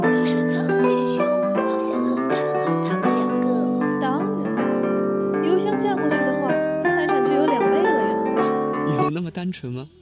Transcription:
0.02 1.17 E2 medium
0.02 0.78 B3 soft
0.02 0.26 D4 soft
0.02 0.67 A4 medium
0.27 1.53 D4 soft
0.69 1.19 G4 medium
0.79 1.54 B3 medium
0.84 1.19 B4 medium
1.17 1.42 F#2 medium
1.17 1.57 D5 medium
1.42 1.56 G2 medium
1.55 1.92 A2 medium
1.55 2.29 A3 soft
1.55 2.30 E4 soft
1.55 2.30 G4 soft
1.55 3.05 C5 medium
1.93 2.16 B2 medium
2.17 2.30 C3 medium
2.30 2.66 D3 medium
2.30 3.03 D4 soft
2.30 2.53 F#4 soft
2.55 3.04 F#4 soft
2.67 2.90 E3 medium
2.90 3.03 F#3 medium
3.03 4.17 G2 medium
3.03 3.80 D3 medium
3.03 3.28 B3 medium
3.03 4.55 D4 soft
3.03 4.55 F#4 medium
3.29 4.55 B3 soft
3.81 4.57 D3 medium
4.20 4.44 G2 medium
4.45 4.57 A2 medium
4.57 5.33 A#2 medium
4.57 5.33 D3 medium
4.57 4.82 G3 soft
4.57 6.10 C4 medium
4.83 6.11 G3 soft
5.34 5.96 D3 medium
5.72 5.98 C3 medium
5.97 6.11 D3 soft
6.11 6.47 D#3 medium
6.11 7.62 G3 soft
6.11 7.24 C4 soft
6.11 6.49 D4 medium
6.48 6.86 D#3 medium
6.48 6.84 D#4 medium
6.85 7.24 D#3 medium
6.85 7.49 F4 medium
7.09 7.47 G4 medium
7.25 7.61 D#3 medium
7.25 7.62 C4 soft
7.48 7.60 A#4 medium
7.60 7.99 A2 medium
7.60 8.36 D#3 soft
7.60 7.84 G4 loud
7.65 8.36 G3 soft
7.65 8.24 C4 soft
7.85 8.37 A4 medium
8.00 8.38 A2 medium
8.26 8.36 C4 soft
8.36 8.72 D3 medium
8.36 9.09 A3 medium
8.36 9.09 C4 medium
8.36 8.97 F#4 medium
8.73 9.09 D3 medium
8.99 9.09 F#4 medium

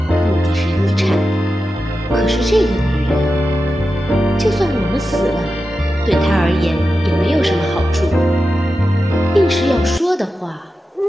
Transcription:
0.00 0.12 D#3 medium
0.00 0.09 C4 medium
0.00 0.09 D#4 medium
0.00 0.12 F#4 medium
0.00 0.26 F#4 medium
0.00 0.12 A#4 medium
0.00 0.11 D#5 medium
0.09 0.73 F2 medium
0.09 2.07 F3 medium
0.09 0.86 C4 medium
0.09 2.07 C4 medium
0.09 0.86 D#4 medium
0.09 2.07 D#4 medium
0.09 0.86 F4 medium
0.09 0.86 A4 medium
0.09 2.07 A4 medium
0.09 0.87 D#5 medium
0.76 1.73 G2 medium
1.08 1.86 C4 medium
1.08 1.86 D#4 medium
1.08 1.86 F4 soft
1.08 1.87 A4 soft
1.08 1.87 D#5 medium
1.78 2.08 A1 medium
2.10 2.73 A#1 medium
2.10 3.07 A#2 medium
2.10 3.11 F3 medium
2.10 2.86 A#3 medium
2.10 3.11 A#3 soft
2.10 2.87 D4 medium
2.10 3.10 D4 medium
2.10 2.87 F4 medium
2.10 2.17 G4 soft
2.10 2.87 A4 medium
2.10 2.88 D5 medium
2.17 3.09 A4 medium
2.77 3.08 C2 medium
3.09 3.74 D2 medium
3.09 4.07 D3 medium
3.09 4.11 F#3 medium
3.09 3.86 C4 medium
3.09 4.11 C4 medium
3.09 3.86 D4 medium
3.09 4.10 D4 medium
3.09 3.86 F#4 medium
3.09 4.11 A4 medium
3.09 3.87 A4 medium
3.09 3.87 D5 medium
3.77 4.08 F#1 medium
4.09 4.74 G1 medium
4.09 5.07 G2 medium
4.09 6.07 F3 medium
4.09 4.86 A#3 medium
4.09 6.07 A#3 medium
4.09 4.86 D4 medium
4.09 6.07 D4 medium
4.09 4.87 F4 medium
4.09 4.87 G4 medium
4.09 5.42 G4 medium
4.09 4.87 D5 medium
4.78 5.74 A1 medium
5.11 5.87 A#3 medium
5.11 5.88 D4 medium
5.11 5.88 F4 soft
5.11 5.88 G4 medium
5.11 5.88 D5 medium
5.45 5.61 D5 soft
5.45 5.61 F5 medium
5.45 5.61 G5 soft
5.63 5.78 C5 soft
5.63 5.78 F5 medium
5.78 6.09 D2 medium
5.78 5.94 A4 soft
5.78 5.94 D5 medium
5.78 6.10 F5 medium
5.97 6.28 F4 soft
5.97 6.28 A#4 medium
6.11 6.74 D#2 medium
6.11 7.08 D#3 medium
6.11 8.08 D#3 medium
6.11 6.87 A#3 medium
6.11 8.08 A#3 medium
6.11 6.87 D4 medium
6.11 6.88 D#4 medium
6.11 8.08 G4 medium
6.11 6.88 G4 medium
6.11 8.08 D5 medium
6.11 6.88 D5 medium
6.79 7.74 F2 medium
7.11 7.87 A#3 medium
7.11 7.87 D4 medium
7.11 7.87 D#4 medium
7.11 7.45 G4 soft
7.11 7.45 D5 medium
7.46 7.61 A#4 soft
7.46 7.61 G5 medium
7.62 7.93 F4 soft
7.62 7.93 D5 soft
7.78 8.09 D#2 medium
7.96 8.27 G4 soft
7.96 8.27 D#5 soft
8.11 8.73 F2 medium
8.11 9.11 D#3 medium
8.11 9.11 A#3 medium
8.11 8.87 A#3 medium
8.11 9.09 C4 medium
8.11 8.87 C4 medium
8.11 8.88 D#4 medium
8.11 8.17 E4 medium
8.11 8.88 F4 medium
8.11 8.88 C5 medium
8.17 9.10 F4 medium
8.78 9.11 G2 medium
9.10 9.73 F2 medium
9.10 9.86 A3 medium
9.10 9.98 A3 medium
9.10 9.98 A3 soft
9.10 9.98 C4 medium
9.10 9.86 C4 medium
9.10 9.98 C4 soft
9.10 9.98 D#4 medium
9.10 9.87 D#4 medium
9.10 9.98 F4 medium
9.10 9.87 F4 soft
9.10 9.87 C5 medium
9.77 9.98 D2 medium

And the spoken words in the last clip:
目的是遗产。可是这个女人，就算我们死了，对她而言也没有什么好处。硬是要说的话，